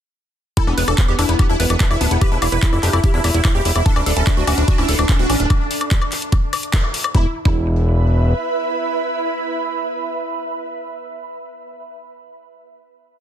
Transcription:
0.57 synth arpeggio sound E4, supersaw synth A4, ambient pad B4, kick, closed hi-hat
0.67 analog synth bass E1, supersaw synth B3, synth arpeggio sound D4, high woodblock
0.74 analog synth bass E1, supersaw synth B3, synth arpeggio sound B4, ambient pad E5, open hi-hat
0.88 analog synth bass E1, synth arpeggio sound D4, supersaw synth A4, closed hi-hat, high woodblock
0.98 supersaw synth B3, kick, clap, closed hi-hat
1.08 analog synth bass E1, supersaw synth B3, synth arpeggio sound G4
1.19 analog synth bass E1, synth arpeggio sound D4, supersaw synth E4, ambient pad B5, open hi-hat, high woodblock
1.29 analog synth bass E1, supersaw synth B3, synth arpeggio sound E4, closed hi-hat
1.39 supersaw synth B3, synth arpeggio sound G4, kick, closed hi-hat, high woodblock
1.49 analog synth bass E1, synth arpeggio sound D4, supersaw synth E4
1.60 analog synth bass E1, supersaw synth B3, synth arpeggio sound B4, open hi-hat
1.70 analog synth bass E1, supersaw synth B3, closed hi-hat, high woodblock
1.80 supersaw synth B3, synth arpeggio sound D4, kick, clap, closed hi-hat
1.91 analog synth bass E1, supersaw synth E4, high woodblock
2.01 analog synth bass D1, supersaw synth B3, synth arpeggio sound D4, open hi-hat
2.11 analog synth bass E1, supersaw synth B3, synth arpeggio sound E4, closed hi-hat
2.21 synth arpeggio sound G4, supersaw synth B4, kick, closed hi-hat, high woodblock
2.32 analog synth bass E1, synth arpeggio sound D4, supersaw synth E4
2.42 analog synth bass E1, supersaw synth E4, synth arpeggio sound F5, open hi-hat, high woodblock
2.52 analog synth bass E1, synth arpeggio sound E4, supersaw synth B4, closed hi-hat
2.62 supersaw synth E4, synth arpeggio sound E4, kick, clap, closed hi-hat
2.73 analog synth bass F1, supersaw synth E4, high woodblock
2.83 analog synth bass F1, synth arpeggio sound D4, supersaw synth G4, clap, open hi-hat
2.93 analog synth bass F1, supersaw synth E4, synth arpeggio sound E4, closed hi-hat, high woodblock
3.04 supersaw synth E4, synth arpeggio sound G4, kick, closed hi-hat
3.14 analog synth bass E1, synth arpeggio sound D4, supersaw synth E4
3.24 analog synth bass E1, supersaw synth E4, synth arpeggio sound E5, open hi-hat, high woodblock
3.34 analog synth bass E1, supersaw synth E4, synth arpeggio sound E4, closed hi-hat
3.45 supersaw synth E4, synth arpeggio sound E4, kick, clap, closed hi-hat, high woodblock
3.55 analog synth bass E1, supersaw synth G4, synth arpeggio sound G4
3.65 analog synth bass E1, supersaw synth E4, open hi-hat
3.76 analog synth bass E1, supersaw synth E4, synth arpeggio sound E4, closed hi-hat, high woodblock
3.86 synth arpeggio sound D4, synth drone D4, ambient pad A4, supersaw synth A4, kick, closed hi-hat
3.96 analog synth bass D1, synth arpeggio sound C#4, supersaw synth D4, high woodblock
4.06 analog synth bass D1, supersaw synth D4, synth arpeggio sound A4, open hi-hat
4.15 analog synth bass D1, synth arpeggio sound C#4, supersaw synth A4, ambient pad D5, closed hi-hat
4.27 supersaw synth D4, kick, clap, closed hi-hat, high woodblock
4.37 analog synth bass D1, supersaw synth D4, synth arpeggio sound F#4
4.47 analog synth bass D1, synth arpeggio sound C#4, supersaw synth F#4, open hi-hat, high woodblock
4.58 analog synth bass D1, supersaw synth D4, synth arpeggio sound D4, ambient pad A5, closed hi-hat
4.68 supersaw synth D4, synth arpeggio sound F#4, kick, closed hi-hat
4.78 analog synth bass D1, synth arpeggio sound C#4, supersaw synth E4, high woodblock
4.89 analog synth bass D1, supersaw synth D4, synth arpeggio sound A4, open hi-hat
4.99 analog synth bass D1, supersaw synth D4, closed hi-hat, high woodblock
5.09 synth arpeggio sound C#4, supersaw synth D4, kick, clap, closed hi-hat
5.19 analog synth bass D1, supersaw synth F#4
5.30 analog synth bass A1, synth arpeggio sound C#4, supersaw synth D4, open hi-hat, high woodblock
5.40 analog synth bass D1, supersaw synth D4, synth arpeggio sound D4, closed hi-hat
5.50 kick, closed hi-hat, high woodblock
5.71 open hi-hat
5.81 closed hi-hat, high woodblock
5.91 kick, clap, closed hi-hat
6.02 high woodblock
6.12 clap, open hi-hat
6.22 closed hi-hat
6.32 kick, closed hi-hat, high woodblock
6.53 open hi-hat, high woodblock
6.63 closed hi-hat
6.73 kick, clap, closed hi-hat
6.84 high woodblock
6.94 open hi-hat
7.04 closed hi-hat, high woodblock
7.14 analog synth bass E1, supersaw synth E4, synth arpeggio sound E4, ambient pad B4, kick
7.21 ambient pad E5
7.27 ambient pad B5
7.45 analog synth bass E1, supersaw synth E4, synth arpeggio sound E4, kick

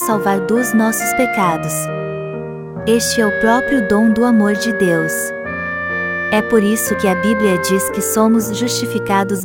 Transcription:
Already playing: grand piano A#3 D4 F4, clarinet F4
0.11 grand piano D2, clarinet A#4
0.55 grand piano G#3 F4, clarinet D5
1.00 grand piano A#3 F4, clarinet F5
1.43 grand piano D#2, clarinet D#5
1.88 grand piano G3 A#4
2.33 grand piano A#3 A#4
2.76 grand piano E2, clarinet C#5
3.22 grand piano G3 A#4
3.66 grand piano A#3 A#4
4.10 grand piano A#3 A#4, clarinet C#5
4.55 grand piano G3 A#4
4.99 grand piano A#3 A#4
5.44 grand piano F2, clarinet D5
5.89 grand piano F3 A#4
6.37 grand piano A#3 A#4
6.86 grand piano F2, clarinet C5
7.37 grand piano G3 A4
7.88 grand piano D4 A4, clarinet A4
8.36 grand piano A#2 F3 D4 A#4
8.43 clarinet A#4

